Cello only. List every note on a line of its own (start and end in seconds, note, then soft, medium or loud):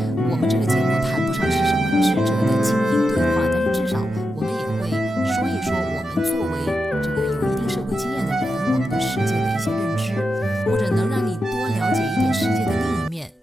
0.18 0.44 B2 medium
0.42 0.54 A2 medium
0.67 0.90 C3 medium
1.42 1.65 E2 medium
1.92 2.18 F#3 medium
2.17 2.28 A2 medium
2.42 2.65 C3 medium
3.17 3.40 E2 medium
3.67 3.78 F#3 medium
3.91 4.14 A2 medium
4.66 4.89 A2 medium
5.16 5.28 G2 medium
5.42 5.53 F#2 medium
5.67 5.90 E2 medium
6.42 6.65 E2 medium
6.92 7.03 D2 medium
7.17 7.28 D2 medium
7.42 7.65 C2 medium
8.17 8.40 C2 medium
8.67 8.79 B2 medium
8.92 9.03 C2 medium
9.16 9.40 A2 medium
9.92 10.15 A2 medium
10.42 10.53 G2 medium
10.67 10.78 A2 medium
10.92 11.15 A2 medium
11.66 11.89 A2 medium
12.16 12.28 G2 medium
12.41 12.53 A2 medium
12.66 12.89 E2 medium